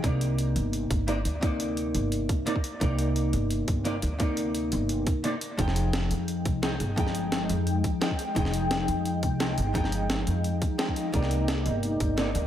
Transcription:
<<
  \new Staff \with { instrumentName = "Ambient pad" } { \time 4/4 \key f \minor \tempo 4 = 173 r1 | r1 | r1 | r1 |
<aes ees' g''>1~ | <aes ees' g''>1~ | <aes ees' g''>1~ | <aes ees' g''>1 |
<bes d''>1 | }
  \new Staff \with { instrumentName = "Hollow-body jazz guitar" } { \time 4/4 \key f \minor <c bes ees' d''>2. <c bes ees' d''>16 r8. | <c bes ees' d''>2. <c bes ees' d''>16 r8. | <c bes ees' d''>2. <c bes ees' d''>16 r8. | <c bes ees' d''>2. <c bes ees' d''>16 r8. |
<f ees' aes' g''>2. <f ees' aes' g''>16 r8. | <f ees' aes' g''>2. <f ees' aes' g''>16 r8. | <f ees' aes' g''>2. <f ees' aes' g''>16 r8. | <f ees' aes' g''>2. <f ees' aes' g''>4 |
<c bes ees' d''>2. <c bes ees' d''>16 r8. | }
  \new Staff \with { instrumentName = "Upright bass" } { \clef bass \time 4/4 \key f \minor c,4. g,,4 g,,4 d,8~ | d,4. g,,4 r4. | c,4. g,,4 g,,4 d,8~ | d,4. g,,4 r4. |
f,,4. f,4 c,4 g,,8~ | g,,4. f,4 r4. | f,,4. f,4 c,4 g,,8~ | g,,4. f,4 r4. |
c,4. g,,4 g,,4 d,8 | }
  \new DrumStaff \with { instrumentName = "Drums" } \drummode { \time 4/4 <hh bd>8 hh8 hh8 hh8 hh8 <hh bd>8 hh8 hh8 | <hh bd>8 hh8 hh8 hh8 hh8 <hh bd>8 hh16 bd16 hh8 | <hh bd>8 hh8 hh8 hh8 hh8 <hh bd>8 hh8 hh8 | <hh bd>8 hh8 hh8 hh8 hh8 <hh bd>8 hh8 hh8 |
<hh bd>16 sn16 hh8 <hh sn>8 hh8 hh8 <hh bd>8 <hh sn>8 hh8 | <hh bd>16 sn16 hh8 <hh sn>8 hh8 hh8 <hh bd>8 <hh sn>16 bd16 hh8 | <hh bd>16 sn16 hh8 <hh sn>8 hh8 hh8 <hh bd>8 <hh sn>8 hh8 | <hh bd>16 sn16 hh8 <hh sn>8 hh8 hh8 <hh bd>8 <hh sn>16 bd16 hh8 |
<hh bd>16 sn16 hh8 <hh sn>8 hh8 hh8 <hh bd>8 <hh sn>8 hh8 | }
>>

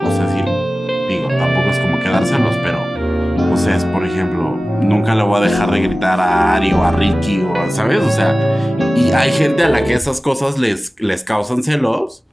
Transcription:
<<
  \new Staff \with { instrumentName = "Alto saxophone" } { \time 4/4 \key f \mixolydian \tempo 4 = 72 g'8 c''8 c''8 d''4 d''4 bes'8 | ges'2 r4. g'8~ | g'8 b'8 b'8 cis''4 cis''4 a'8 | }
  \new Staff \with { instrumentName = "FM electric piano" } { \time 4/4 \key f \mixolydian <f bes c' d' a'>4. r4 <f bes c' d' e' f'>4 r8 | <f aes a c' ees' ges'>4. r4 <f a c' ees' f' ges'>4 r8 | <e a b cis' g'>4. r4 <e a b cis' g'>4 r8 | }
  \new Staff \with { instrumentName = "Analog synth pad" } { \clef bass \time 4/4 \key f \mixolydian << { f''1~ | f''1 | e'1 | } \\ { <c bes>1 | <f ees'>1 | <cis g>1 | } >> }
  \new Staff \with { instrumentName = "Bass clarinet" } { \clef bass \time 4/4 \key f \mixolydian g,8. r8 c16 c4 a,16 a,16 r8 ees,8 | f,8. r8 a,16 a,4 f,16 f,16 r8 d,8 | e,8. r8 a,16 a,4 fis,16 fis,16 r8 cis,8 | }
>>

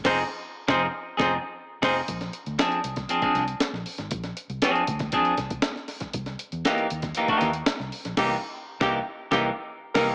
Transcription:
<<
  \new Staff \with { instrumentName = "Tenor saxophone" } { \time 4/4 \key bes \mixolydian \tempo 4 = 118 c''8 r8. c''8 r8 c''8 r8. c''8 | r1 | r1 | r1 |
g'8 r8. g'8 r8 g'8 r8. bes'8 | }
  \new Staff \with { instrumentName = "Clean electric guitar" } { \time 4/4 \key bes \mixolydian <f c' ees' aes'>8 r8. <f c' ees' aes'>8 r8 <f c' ees' aes'>8 r8. <f c' ees' aes'>8 | r4 <f c' d' aes'>8 r8 <f c' d' aes'>16 <f c' d' aes'>8 r4 r16 | r4 <f c' d' aes'>8 r8 <f c' d' aes'>8 r4. | r4 <e bes dis' g'>8 r8 <e bes dis' g'>16 <e bes dis' g'>8 r4 r16 |
<e bes dis' g'>8 r8. <e bes dis' g'>8 r8 <e bes dis' g'>8 r8. <e bes dis' g'>8 | }
  \new Staff \with { instrumentName = "Fingered electric bass" } { \clef bass \time 4/4 \key bes \mixolydian f,,8 r8. f,,8 r8 f,,8 r8. f,,8 | bes,,8 r16 d,16 r8 c,8 r8 c,8 r16 bes,,16 r16 aes,,16 | bes,,8 r16 c,16 r8 d,8 r8 c,8 r4 | c,8 r16 e,16 r8 dis,8 r8 dis,8 r16 c,16 r16 bes,,16 |
c,8 r8. c,8 r8 c,8 r8. c,8 | }
  \new DrumStaff \with { instrumentName = "Drums" } \drummode { \time 4/4 <cymc bd sn>4 r16 <bd sn>8. r16 <bd sn>8. r8 <cymc bd sn>8 | <hh bd>16 <hh sn>16 hh16 hh16 <hh sn>16 hh16 hh16 <hh bd sn>16 hh16 <hh bd>16 <hh sn>16 hh16 <hh sn>16 sn16 hho16 <hh sn>16 | <hh bd>16 <hh sn>16 hh16 hh16 <hh sn>16 hh16 <hh bd>16 <hh bd sn>16 <hh bd>16 hh16 <hh bd sn>16 <hh bd>16 <hh sn>16 sn16 <hho sn>16 <hh bd sn>16 | <hh bd>16 <hh sn>16 hh16 hh16 <hh sn>16 hh16 hh16 <hh bd sn>16 hh16 <hh bd>16 <hh sn>16 hh16 <hh sn>16 sn16 hho16 <hh sn>16 |
<cymc bd sn>4 r16 <bd sn>8. r16 <bd sn>8. r8 <cymc bd sn>8 | }
>>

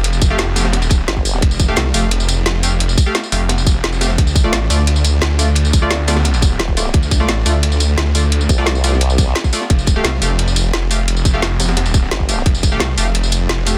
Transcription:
<<
  \new Staff \with { instrumentName = "Synth stab" } { \time 4/4 \key f \major \tempo 4 = 174 r8. <a g' f''>8 r16 <a g' f''>16 r2 r16 | r8. <a g' f''>8 r16 <a g' f''>16 r4. r16 <a g' f''>16 r16 | r8. <a g' f''>8 r16 <a g' f''>16 r4. r16 <a g' f''>16 r16 | r8. <a f' d''>8 r16 <a f' d''>16 r4. r16 <a f' d''>16 r16 |
r8. <a f' d''>8 r16 <a f' d''>16 r4. r16 <a f' d''>16 r16 | r8. <a f' d''>8 r16 <a f' d''>16 r4. r16 <a f' d''>16 r16 | r8. <a f' d''>8 r16 <a f' d''>16 r4. r16 <a f' d''>16 r16 | r8. <a g' f''>8 r16 <a g' f''>16 r4. r16 <a g' f''>16 r16 |
r8. <a g' f''>8 r2 r16 <a g' f''>16 r16 | r8. <a g' f''>8 r16 <a g' f''>16 r4. r16 <a g' f''>16 r16 | }
  \new Staff \with { instrumentName = "Wobble bass" } { \clef bass \time 4/4 \key f \major r2. g,,4 | r1 | r1 | r1 |
r2. e,,4 | r1 | r8 c,2~ c,8 r4 | r1 |
r2. g,,4 | r1 | }
  \new Staff \with { instrumentName = "Detuned saw bass" } { \clef bass \time 4/4 \key f \major f,,8 f,,2~ f,,8 r4 | f,,4 c,8 f,,4. f,,4~ | f,,8 r4 f,,2~ f,,8 | d,4 a,,8 d,4. d,4~ |
d,8 d,2~ d,8 r4 | d,4 a,,8 d,4. d,4~ | d,8 r2. r8 | f,,4 c,8 f,,4. f,,4~ |
f,,8 f,,2~ f,,8 r4 | f,,4 c,8 f,,4. f,,4 | }
  \new DrumStaff \with { instrumentName = "Drums" } \drummode { \time 4/4 <hh cymr>16 tamb16 <hh bd cymr tamb>8 <hh cymr sn>8 <hho cymr sn tamb>16 <cymr sn>16 <hh cymr sn>16 <cymr tamb>16 <hh bd cymr sn tamb>16 sn16 <hh cymr sn>16 <bd sn>16 <hho cymr tamb>16 sn16 | <hh bd cymr>16 tamb16 <hh bd cymr tamb>8 <hh cymr sn>8 <hho cymr tamb>8 <hh cymr>16 tamb16 <hh cymr tamb>8 <hh cymr sn>16 cymr16 <hho cymr tamb>8 | <hh cymr>16 tamb16 <hh bd cymr tamb>8 <hh cymr sn>16 tamb16 <hho cymr tamb>8 <hh cymr sn>16 tamb16 <hh bd cymr sn tamb>16 sn16 <hh cymr sn>16 <sn tamb>16 <hho cymr sn tamb>16 <cymr sn>16 | <hh bd cymr>16 tamb16 <hh bd cymr tamb>8 <hh cymr sn>8 <hho cymr tamb>8 <hh cymr>16 tamb16 <hh cymr tamb>8 <hh cymr sn>16 cymr16 <hho cymr tamb>8 |
<hh cymr>16 tamb16 <hh bd cymr tamb>8 <hh cymr sn>8 <hho cymr sn tamb>16 <cymr sn>16 <hh cymr sn>16 <cymr tamb>16 <hh bd cymr sn tamb>16 sn16 <hh cymr sn>16 <bd sn>16 <hho cymr tamb>16 sn16 | <hh bd cymr>16 tamb16 <hh bd cymr tamb>8 <hh cymr sn>8 <hho cymr tamb>8 <hh cymr>16 tamb16 <hh cymr tamb>8 <hh cymr sn>16 cymr16 <hho cymr tamb>8 | <hh cymr>16 tamb16 <hh bd cymr tamb>8 <hh cymr sn>16 tamb16 <hho cymr tamb>16 sn16 <hh cymr>16 tamb16 <hh bd cymr sn tamb>16 sn16 <hh cymr sn>16 <bd sn tamb>16 <hho cymr tamb>16 sn16 | <hh bd cymr>16 tamb16 <hh bd cymr tamb>8 <hh cymr sn>8 <hho cymr tamb>8 <hh cymr>16 tamb16 <hh cymr tamb>8 <hh cymr sn>16 cymr16 <hho cymr tamb>8 |
<hh cymr>16 tamb16 <hh bd cymr tamb>8 <hh cymr sn>8 <hho cymr sn tamb>16 <cymr sn>16 <hh cymr sn>16 <cymr tamb>16 <hh bd cymr sn tamb>16 sn16 <hh cymr sn>16 <bd sn>16 <hho cymr tamb>16 sn16 | <hh bd cymr>16 tamb16 <hh bd cymr tamb>8 <hh cymr sn>8 <hho cymr tamb>8 <hh cymr>16 tamb16 <hh cymr tamb>8 <hh cymr sn>16 cymr16 <hho cymr tamb>8 | }
>>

